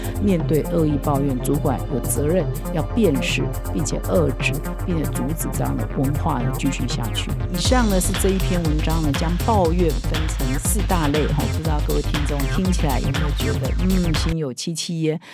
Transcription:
Already playing: F1 G#3 C4 F4 D5
0.04 G2, shaker
0.15 F2, shaker
0.29 G#2, shaker
0.40 C3, mid tom
0.54 F3, shaker
0.65 F3, shaker
0.78 G2, shaker
0.90 F2
1.04 G2, mid tom, shaker
1.15 F3, shaker
1.29 G#2, shaker
1.40 C3
1.54 F2, mid tom, shaker
1.65 F2, shaker
1.79 G#2, shaker
1.90 F1
2.04 G2, mid tom, shaker
2.15 F2, shaker
2.29 G#2, shaker
2.40 C3, mid tom
2.54 F3, shaker
2.65 F3, shaker
2.79 G2, shaker
2.90 F2
3.04 G2, shaker
3.15 F3, shaker
3.29 G#2, mid tom, shaker
3.40 C3
3.54 F2, shaker
3.65 F2, shaker
3.79 G#2, shaker
3.90 F1
4.04 G2, shaker
4.15 F2, shaker
4.29 G#2, shaker
4.40 C3, mid tom
4.54 F3, shaker
4.64 F3, shaker
4.79 G2, shaker
4.90 F2
5.04 G2, mid tom, shaker
5.15 F3, shaker
5.29 G#2, shaker
5.40 C3
5.54 F2, mid tom, shaker
5.65 F2, shaker
5.79 G#2, shaker
5.90 F1
6.04 G2, mid tom, shaker
6.14 F2, shaker
6.29 G#2, shaker
6.40 C3, mid tom
6.54 F3, shaker
6.65 F3, shaker
6.79 G2, shaker
6.90 D#3, mid tom
7.04 G#2, shaker
7.14 F2, shaker
7.29 F2, mid tom, shaker
7.40 F2
7.54 F3, shaker
7.65 F2, kick, closed hi-hat, crash, ride, impact, shaker
7.79 G#2, snare, closed hi-hat, shaker
7.90 F1, open hi-hat, shaker
8.04 F1 G2, closed hi-hat, shaker
8.15 F2, kick, clap, closed hi-hat, ride, shaker
8.29 G#2, finger snap, closed hi-hat, shaker
8.40 F1 C3, finger snap, open hi-hat, mid tom, shaker
8.54 F3, closed hi-hat, shaker
8.65 F3, kick, closed hi-hat, ride, shaker
8.79 G2, snare, closed hi-hat, shaker
8.90 F1 F2, open hi-hat, shaker
9.03 G2, closed hi-hat, mid tom, shaker
9.14 F3, kick, clap, closed hi-hat, ride, shaker
9.29 G#2, closed hi-hat, shaker
9.40 F2 C3, snare, open hi-hat, shaker
9.53 F2, closed hi-hat, mid tom, shaker
9.65 F2, kick, closed hi-hat, ride, shaker
9.79 G#2, snare, closed hi-hat, shaker
9.89 F1, open hi-hat, shaker
10.04 F1 G2, closed hi-hat, mid tom, shaker
10.15 F2, kick, clap, closed hi-hat, ride, shaker
10.29 G#2, finger snap, closed hi-hat, shaker
10.39 F1 C3, open hi-hat, mid tom, shaker
10.54 F3, closed hi-hat, shaker
10.65 F3, kick, closed hi-hat, ride, shaker
10.79 G2, snare, closed hi-hat, shaker
10.90 F1 F2, open hi-hat, shaker
11.03 G2, clap, closed hi-hat, shaker
11.15 F3, kick, clap, closed hi-hat, ride, shaker
11.29 G#2, closed hi-hat, mid tom, shaker
11.40 F2 C3, snare, open hi-hat, shaker
11.53 F2, closed hi-hat, shaker
11.65 F2, kick, closed hi-hat, ride, shaker
11.79 G#2, snare, closed hi-hat, shaker
11.90 F1, open hi-hat, shaker
12.04 F1 G2, closed hi-hat, shaker
12.15 F2, kick, clap, closed hi-hat, ride, shaker
12.29 G#2, finger snap, closed hi-hat, shaker
12.40 F1 C3, finger snap, open hi-hat, mid tom, shaker
12.54 F3, closed hi-hat, shaker
12.65 F3, kick, closed hi-hat, ride, shaker
12.79 G2, snare, closed hi-hat, shaker
12.90 F1 F2, open hi-hat, shaker
13.04 G2, closed hi-hat, mid tom, shaker
13.15 F3, kick, clap, closed hi-hat, ride, shaker
13.29 G#2, closed hi-hat, shaker
13.40 F2 C3, snare, open hi-hat, shaker
13.54 F2, mid tom, shaker
13.64 F2, kick, closed hi-hat, ride, shaker
13.79 G#2, snare, closed hi-hat, shaker
13.90 F1, open hi-hat, shaker
14.04 F1 G2, closed hi-hat, mid tom, shaker
14.15 F2, kick, clap, closed hi-hat, ride, shaker
14.29 G#2, finger snap, closed hi-hat, shaker

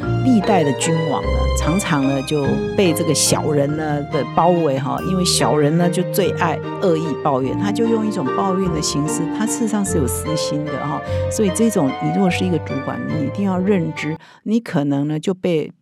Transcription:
Already playing: F3 A#3 D4 F4 A#4 F5 A#5
0.03 A#1 A#2 F4 F5
0.13 G#3
0.23 D4
0.34 B4
0.43 D4 G#4 A#4 B4 G#5 A#5
0.54 D5
0.64 B5
0.74 D5
0.83 D4 G#4 B4 G#5 B5
0.95 B4
1.04 D4
1.14 F3
1.23 C2 C3 C5 C6
1.34 G3
1.44 D#4
1.54 C5
1.63 D#4 G4 C5 D5 G5 D6
1.75 D#5
1.85 C6
1.95 D#5
2.03 D#4 G4 C5 D#5 G5 D#6
2.15 C5
2.25 D#4
2.35 C4
2.44 G#1 G#2 G#4 G#5
2.55 F3
2.66 D#4
2.76 C5
2.85 D#4 C5 F5 C6
2.97 D#5
3.07 C6
3.17 D#5
3.27 A#1 A#2 D4 F4 A#4 F5 G#5
3.38 G#3
3.49 D4
3.59 A#4
3.69 D#2 D#3 F4 F5
3.80 D#4
3.91 A#4
4.02 G4
4.12 D#4 A#4 D#5 C6
4.23 A#5
4.34 G5 A#5
4.55 D#4 A#4 D#5 G#5
4.66 G4
4.76 A#4 G5
4.87 G3
4.97 D#2 D#3 G4, triangle
5.19 A#3
5.33 C5
5.39 D#4 G4 A#4 A#5
5.60 A#4
5.80 D#4 A#4 C5 A#5
6.01 D#5
6.21 G1 G2 D4 A#4
6.43 G3
6.63 A#3 D#4 G4 A#4 A#5
6.83 A#4
7.02 C4 D#4 A#4 D#5 A#5
7.24 A#4
7.44 A#1 A#2 A#3 D4
7.65 F3
7.84 A#3 D4 F4 A#4 A#5
8.05 A#4
8.25 A#3 G4 A#4 F5 A#5
8.46 A#4
8.59 G4
8.66 D2 D3 A#3 F4
8.87 D4
9.06 A#3 D4 G4 A#4 A#5
9.27 A#4
9.46 A#3 F4 A#4 F5 A#5
9.67 A#4
9.86 F1 F2 D4 A4
10.07 C3
10.25 C4 D4 A4 C5 C6
10.48 D5
10.67 D4 F4 A4 D5 A5 C6
10.88 C5
11.01 D5
11.06 F#1 F#2 D#4 C5
11.28 F#3
11.47 C4 D#4 A4 D#5 C6
11.55 D5
11.61 D#5
11.87 D#4 A4 F#5 A5 C6
12.09 C5
12.28 G1 G2 D4 B4
12.49 D3
12.68 B3 D4 G4 D5 D6
12.91 D5
13.10 A1 A2 A3 C4 E4 C5 C6
13.32 E4 A4
13.46 C5
13.53 G1 G2 D4 B4
13.75 D3
13.96 D4 G4 D6

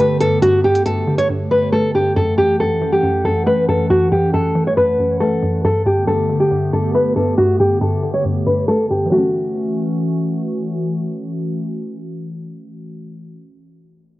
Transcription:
Already playing: G2 D3 A3 B3 G4
0.00 A3 B4
0.20 G2 A4, closed hi-hat
0.42 G2 F#4, closed hi-hat
0.64 G2 G4
0.75 closed hi-hat
0.86 G2 A4, closed hi-hat
1.07 D3
1.18 C#5, closed hi-hat
1.29 G2
1.51 G2 B4
1.72 A3 A4
1.95 G2 G4
2.16 F#2 E3 C#4 A4 F#5
2.38 F#2 G4
2.60 F#2 A4
2.82 E3
2.93 G4
3.03 F#2
3.25 F#2 A4
3.47 A3 B4
3.69 F#2 A4
3.90 F#2 F#4
4.12 F#2 G4
4.33 F#2 A4
4.55 E3
4.67 C#5
4.77 F#2 B4
4.99 F#2
5.20 A3 A4
5.43 F#2
5.64 G2 D3 A3 B3 G4 A4
5.86 G2 G4
6.07 G2 A4
6.29 D3
6.40 G4
6.51 G2
6.73 G2 A4
6.95 A3 B4
7.16 G2 A4
7.38 G2 F#4
7.60 G2 G4
7.81 G2 A4
8.03 D3
8.14 C#5
8.25 G2
8.46 G2 B4
8.68 A3 A4
8.90 G2 G4
9.06 E3 F#3
9.12 E3 A3 C#4 F#4
9.18 C#4

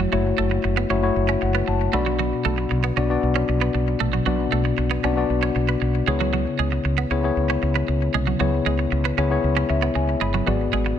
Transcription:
Already playing: A3 E4 F#4 C#5
0.12 F#1 F#3 A3 E4 F#4 C#5
0.38 F#1 A3
0.51 muted clean electric guitar stroke
0.64 F#1, muted clean electric guitar stroke
0.77 B3
0.90 F#1 A3 C#4 E4 F#4 C#5
1.02 A3 E4 F#4 C#5
1.16 F#1
1.29 C#4
1.42 F#1 F#5, muted clean electric guitar stroke
1.55 B3
1.68 F#1 A5, muted clean electric guitar stroke
1.93 B1 B2 A3 B3 D4 F#4 D5 B5
2.06 F#3
2.19 F#3
2.45 B1 A3
2.58 muted clean electric guitar stroke
2.71 B1, muted clean electric guitar stroke
2.84 B3
2.97 B1 B3 C#4 D4 F#4 D5
3.10 B3 D4 F#4 D5
3.23 B1
3.36 C#4
3.49 B1, muted clean electric guitar stroke
3.61 B3
3.75 B1, muted clean electric guitar stroke
4.00 A#1 B2 A3
4.13 F#3
4.26 B1 F#3 B3 D4 F#4 D5
4.52 B1 A3
4.65 muted clean electric guitar stroke
4.78 B1, muted clean electric guitar stroke
4.91 B3
5.04 B1 B3 C#4 D4 F#4 D5
5.17 B3 D4 F#4 D5
5.30 B1
5.43 C#4
5.56 B1, muted clean electric guitar stroke
5.69 B3
5.82 B1, muted clean electric guitar stroke
6.07 C#2 C#3 G#3 B3 E4 G#4 C#5
6.21 F#3
6.33 F#3
6.59 C#2 G#3
6.72 muted clean electric guitar stroke
6.85 C#2, muted clean electric guitar stroke
6.98 B3
7.10 C#2 B3 C#4 E4 G#4 C#5
7.23 B3 E4 G#4 C#5
7.37 C#2
7.50 C#4
7.63 C#2, muted clean electric guitar stroke
7.76 B3
7.88 C#2, muted clean electric guitar stroke
8.14 C2 C#3 G#3
8.27 F#3
8.40 C#2 F#3 B3 E4 G#4 C#5
8.66 C#2 G#3
8.79 muted clean electric guitar stroke
8.92 C#2, muted clean electric guitar stroke
9.05 B3
9.18 C#2 B3 C#4 E4 G#4 C#5
9.30 B3 E4 G#4 C#5
9.44 C#2
9.57 C#4
9.70 C#2 E5, muted clean electric guitar stroke
9.82 B3
9.95 C#2 G#5, muted clean electric guitar stroke
10.21 G1 G#3 B5
10.34 F#3
10.46 G#1 G#2 F#3 B3 F#4 G#4 D5
10.73 G#1 G#3
10.86 muted clean electric guitar stroke

